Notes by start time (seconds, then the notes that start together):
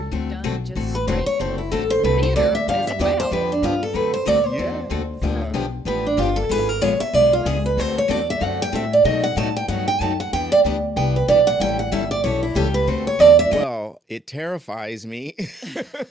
Already playing: A4
0.12 D2 D3 A3 C4 F#4 A4
0.44 B1 D3 A3 C4 F#4 A4
0.76 A1 D3 A3 C4 F#4 A4
0.95 B4
1.07 E1 D3 A3 C4 F#4 A4 C5
1.26 C#5, muted upright bass stroke
1.40 F#1 D3 A3 C4 F#4 A4 C5
1.58 E4
1.72 A1 D3 A3 C4 F#4 A4
1.90 C5
2.03 C2 D3 A3 C4 F#4 A4 B4
2.23 C5
2.35 D2 D3 A3 C4 F#4 A4 D5
2.55 E5
2.67 G2 D3 F3 B3 D4 G4 F5
2.87 E5
2.99 E2 D3 F3 B3 D4 G4 D5
3.20 C5
3.31 F2 D3 F3 B3 D4 G4 B4
3.52 D4
3.62 G2 D3 F3 B3 D4 F4 G4
3.83 A4
3.94 F#2 D3 A3 C4 F#4 A4 B4
4.14 C5
4.26 D2 D3 A3 C4 F#4 A4 D5
4.46 C5
4.58 E2 D3 A3 C4 F#4 A4
4.90 D#2 D3 A3 C4 F#4 A4
5.21 D2 D3 F3 B3 D4 G4
5.54 B1 D3 F3 B3 D4 G4
5.85 A1 D3 F3 B3 D4 G4 B4
6.07 D4
6.17 G1 D3 F3 B3 D4 F4 G4
6.36 A4
6.49 G#1 D3 G#3 B3 F4 G#4 B4
6.69 A#4
6.81 A#1 D3 G#3 B3 F4 G#4 C#5
7.00 E5, muted upright bass stroke
7.13 B1 D3 G#3 B3 F4 G#4 D5
7.33 F4
7.45 C#2 D3 G#3 B3 F4 G#4
7.66 B4
7.77 D2 D3 A3 C4 F#4 A4 C5
7.98 C#5
8.09 E2 D3 A3 C4 F#4 A4 D5
8.30 E5
8.41 F#2 D3 A3 C4 F#4 A4 F#5
8.62 G5
8.72 A2 D3 A3 C4 F#4 A4 E5
8.93 D5
9.05 B2 D#3 F#3 A3 B3 D#4 F#4 A4 D#5
9.24 F#5
9.36 A2 B2 D#3 F#3 A3 B3 D#4 F#4 A4 A5
9.56 G5
9.68 G2 B2 D#3 F#3 A3 B3 D#4 F#4 A4 F#5
9.88 G5
10.00 F#2 B2 D#3 F#3 A3 B3 D#4 F#4 A4 A5
10.20 F#5
10.33 E2 E3 G3 B3 D4 E4 G4 B4 G5
10.52 D5
10.64 D2 E3 G3 B3 D4 E4 G4 B4
10.96 C2 E3 G3 B3 D4 E4 G4 B4 G5
11.16 B4
11.28 B1 E3 G3 B3 D4 E4 G4 B4 D5
11.47 F#5
11.60 A1 E3 G3 C#4 E4 A4 G5
11.79 F#5
11.91 G1 E3 G3 C#4 E4 A4 E5
12.11 D5
12.23 B1 E3 G3 C#4 E4 A4 C#5
12.43 E4
12.55 C#2 E3 G3 C#4 E4 G4 A4
12.74 B4
12.87 D2 D3 A3 C4 F#4 A4 C5
13.07 C#5
13.19 E2 D3 A3 C4 F#4 A4 D5
13.39 E5
13.51 F#2 B2 D#3 F#3 A3 B3 D#4 F#4 A4 D#5